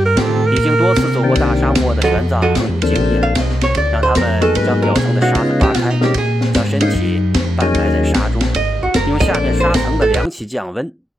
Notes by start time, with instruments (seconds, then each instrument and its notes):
Already playing: tonewheel organ G2
0.05 alto saxophone A#4
0.16 tonewheel organ A2, hollow-body jazz guitar D#3 C4 F4 G4, kick, snare, hi-hat pedal, ride
0.21 alto saxophone A4
0.46 alto saxophone A#4
0.56 tonewheel organ A#2, kick, ride
0.96 tonewheel organ C3, kick, snare, hi-hat pedal, ride
1.23 tonewheel organ D#3 A#3 C4 D4 G4
1.35 tonewheel organ C2, kick, ride
1.75 tonewheel organ D2, kick, snare, hi-hat pedal, ride
2.02 hollow-body jazz guitar F3 F#4 A4 D#5, ride
2.16 tonewheel organ F2, kick
2.42 hollow-body jazz guitar F3 F#4 A4 D#5
2.55 tonewheel organ A2, kick, snare, hi-hat pedal, ride
2.68 tonewheel organ F2
2.82 tonewheel organ D#2 F3 A#3 C4 D4 A4, ride
2.95 tonewheel organ A#1, kick, ride
3.23 hollow-body jazz guitar F5
3.35 tonewheel organ C2, hollow-body jazz guitar D#5, kick, snare, hi-hat pedal, ride
3.49 snare
3.61 hollow-body jazz guitar C#5, snare, ride
3.75 tonewheel organ D2, hollow-body jazz guitar D5, kick, ride
4.03 hollow-body jazz guitar C5
4.15 tonewheel organ F2, hollow-body jazz guitar A#4, kick, snare, hi-hat pedal, ride
4.41 tonewheel organ F#3 A#3 B3 D#4 G#4, hollow-body jazz guitar A4, ride
4.55 tonewheel organ G#2, hollow-body jazz guitar B4, kick, ride
4.82 hollow-body jazz guitar A#4
4.95 tonewheel organ B2, hollow-body jazz guitar G#4, kick, snare, hi-hat pedal, ride
5.21 tonewheel organ G#3 B3 C#4 D#4 F4, hollow-body jazz guitar F#4
5.35 tonewheel organ C#3, hollow-body jazz guitar F4, kick, ride
5.61 hollow-body jazz guitar G4, kick, ride
5.74 tonewheel organ B2, hollow-body jazz guitar F4, kick, snare, hi-hat pedal, ride
5.90 hollow-body jazz guitar D#4
6.01 tonewheel organ G#3 A#3 C4 C#4 D#4, hollow-body jazz guitar G4, snare
6.14 tonewheel organ A#2, hollow-body jazz guitar G#4, kick, ride
6.41 snare
6.55 tonewheel organ G#2, kick, snare, hi-hat pedal, ride
6.81 tonewheel organ G#3 A#3 C4 C#4 F4, hollow-body jazz guitar D#4, ride
6.94 tonewheel organ F#2, kick
7.34 tonewheel organ F2, kick, snare, hi-hat pedal, ride
7.60 tonewheel organ F#3 A#3 C#4 D#4 G#4, ride
7.74 tonewheel organ D#2, kick, ride
8.14 tonewheel organ A#1, kick, snare, hi-hat pedal, ride
8.41 snare, ride
8.54 tonewheel organ G#1, hollow-body jazz guitar D#5, kick, ride
8.81 tonewheel organ G#1, hollow-body jazz guitar F#4
8.94 tonewheel organ F#1, hollow-body jazz guitar A#4, kick, snare, hi-hat pedal, ride
9.20 tonewheel organ F3 A#3 C4 D4 A4, hollow-body jazz guitar D#5, kick, ride
9.34 tonewheel organ A#1, hollow-body jazz guitar D5, kick, ride
9.60 hollow-body jazz guitar C5
9.74 tonewheel organ A1, hollow-body jazz guitar A#4, kick, snare, hi-hat pedal, ride
10.02 hollow-body jazz guitar A4
10.13 tonewheel organ B1, hollow-body jazz guitar B4, kick, ride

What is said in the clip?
已经多次走过大沙漠的玄奘更有经验，让他们将表层的沙子扒开。将身体半埋在沙中，用下面沙层的凉气降温，